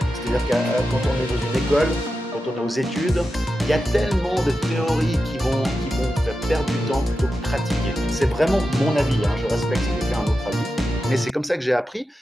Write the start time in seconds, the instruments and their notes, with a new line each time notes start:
Already playing: analog synth pad D3 F3 A#3 F4, riser
0.01 analog synth bass A#1, synth arpeggio sound D4, clean electric guitar A#4, lead electric guitar A#4, kick, closed hi-hat
0.14 clean electric guitar F4
0.27 analog synth bass A#1, clean electric guitar D4, synth arpeggio sound F4, lead electric guitar A#4, closed hi-hat
0.39 closed hi-hat
0.52 analog synth bass A#2, synth arpeggio sound A#3, clean electric guitar A#3, lead electric guitar C5, snare, closed hi-hat
0.65 clean electric guitar D4
0.78 analog synth bass A#1, synth arpeggio sound D4, clean electric guitar A#4, closed hi-hat
0.91 clean electric guitar A#3, closed hi-hat, mid tom
1.03 analog synth bass A#1, clean electric guitar A#3, synth arpeggio sound F4, lead electric guitar A#4, kick, closed hi-hat
1.29 analog synth bass A#1, synth arpeggio sound A#3, clean electric guitar D4, closed hi-hat
1.42 lead electric guitar A4, clean electric guitar A#4, closed hi-hat, mid tom
1.55 analog synth bass A#1, clean electric guitar A#3, synth arpeggio sound D4, lead electric guitar A#4, snare, closed hi-hat
1.67 clean electric guitar F4, snare
1.80 analog synth bass A#1, synth arpeggio sound F4, closed hi-hat
1.93 clean electric guitar A#3, closed hi-hat
2.06 synth arpeggio sound A#3
2.32 synth arpeggio sound D5
2.58 synth arpeggio sound A#3
2.83 synth arpeggio sound A#3, snare
2.96 snare
3.09 analog synth bass A#1, analog synth pad D3 F3 A#3 F4, clean electric guitar A#3, kick, closed hi-hat, crash, tambourine
3.21 snare, tambourine
3.34 analog synth bass A#1, clean electric guitar D4, lead electric guitar C5, closed hi-hat, tambourine
3.47 clean electric guitar A#4, closed hi-hat, mid tom, tambourine
3.60 analog synth bass A#1, clean electric guitar A#3, lead electric guitar D5, snare, closed hi-hat, tambourine
3.73 clean electric guitar F4, tambourine
3.85 analog synth bass A#1, lead electric guitar D5, closed hi-hat, tambourine
3.98 clean electric guitar A#3, closed hi-hat, tambourine
4.11 analog synth bass A#1, clean electric guitar A#4, lead electric guitar A#4, kick, closed hi-hat, tambourine
4.24 clean electric guitar F4, tambourine
4.37 analog synth bass A#1, clean electric guitar D4, lead electric guitar A4, closed hi-hat, tambourine
4.50 closed hi-hat, tambourine
4.62 analog synth bass A#2, clean electric guitar A#3, lead electric guitar A#4, snare, closed hi-hat, tambourine
4.75 clean electric guitar D4, tambourine
4.88 analog synth bass A#1, clean electric guitar A#4, lead electric guitar C5, closed hi-hat, tambourine
5.01 clean electric guitar A#3, closed hi-hat, mid tom, tambourine
5.14 analog synth bass A#1, clean electric guitar A#3, kick, closed hi-hat, tambourine
5.27 tambourine
5.39 analog synth bass A#1, clean electric guitar D4, lead electric guitar D5, closed hi-hat, tambourine
5.52 clean electric guitar A#4, closed hi-hat, mid tom, tambourine
5.65 analog synth bass A#1, clean electric guitar A#3, lead electric guitar F5, snare, closed hi-hat, tambourine
5.78 clean electric guitar F4, snare, tambourine
5.91 analog synth bass A#1, lead electric guitar F5, closed hi-hat, tambourine
6.04 clean electric guitar A#3, closed hi-hat, tambourine
6.16 analog synth bass A#1, clean electric guitar A#4, lead electric guitar D5, kick, closed hi-hat, tambourine
6.29 clean electric guitar F4, tambourine
6.42 analog synth bass A#1, clean electric guitar D4, lead electric guitar A4, closed hi-hat, tambourine
6.55 closed hi-hat, tambourine
6.68 analog synth bass A#2, clean electric guitar A#3, snare, closed hi-hat, tambourine
6.81 clean electric guitar D4, tambourine
6.93 analog synth bass A#1, clean electric guitar A#4, closed hi-hat, tambourine
7.06 clean electric guitar A#3, closed hi-hat, tambourine
7.19 analog synth bass A#1, clean electric guitar A#3, kick, closed hi-hat, tambourine
7.32 snare, tambourine
7.45 analog synth bass A#1, clean electric guitar D4, lead electric guitar C5, closed hi-hat, tambourine
7.58 clean electric guitar A#4, closed hi-hat, mid tom, tambourine
7.70 analog synth bass A#1, clean electric guitar A#3, snare, closed hi-hat, tambourine
7.83 clean electric guitar F4, tambourine
7.96 analog synth bass A#1, lead electric guitar A#4, closed hi-hat, tambourine
8.09 clean electric guitar A#3, closed hi-hat, tambourine
8.22 analog synth bass A#1, lead electric guitar A#4, clean electric guitar A#4, kick, closed hi-hat, tambourine
8.34 clean electric guitar F4, tambourine
8.47 analog synth bass A#1, clean electric guitar D4, lead electric guitar G4, closed hi-hat, tambourine
8.60 closed hi-hat, tambourine
8.73 analog synth bass A#2, clean electric guitar A#3, snare, closed hi-hat, tambourine
8.86 clean electric guitar D4, tambourine
8.98 analog synth bass A#1, lead electric guitar A4, clean electric guitar A#4, closed hi-hat, tambourine
9.11 clean electric guitar A#3, closed hi-hat, mid tom, tambourine
9.24 analog synth bass A#1, clean electric guitar A#3, lead electric guitar A#4, kick, closed hi-hat, tambourine
9.37 tambourine
9.50 analog synth bass A#1, clean electric guitar D4, closed hi-hat, tambourine
9.62 clean electric guitar A#4, closed hi-hat, mid tom, tambourine
9.75 analog synth bass A#1, clean electric guitar A#3, lead electric guitar C5, snare, closed hi-hat, tambourine
9.88 clean electric guitar F4, snare, tambourine
10.01 analog synth bass A#1, lead electric guitar D5, closed hi-hat, tambourine
10.14 clean electric guitar A#3, closed hi-hat, tambourine
10.27 analog synth bass A#1, clean electric guitar A#4, kick, closed hi-hat, tambourine
10.39 clean electric guitar F4, tambourine
10.52 analog synth bass A#2, clean electric guitar D4, lead electric guitar A#4, closed hi-hat, tambourine
10.65 closed hi-hat, tambourine
10.78 analog synth bass A#1, clean electric guitar A#3, snare, closed hi-hat, tambourine
10.91 clean electric guitar D4, tambourine
11.03 analog synth bass A#2, lead electric guitar A4, clean electric guitar A#4, closed hi-hat, tambourine
11.16 clean electric guitar A#3, closed hi-hat, tambourine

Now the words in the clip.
C'est-à-dire que euh, quand on est dans une école, quand on est aux études, il y a tellement de théories qui vont, qui vont faire perdre du temps plutôt que pratiquer. C'est vraiment mon avis. Hein. Je respecte si quelqu'un a un autre avis. Mais c'est comme ça que j'ai appris.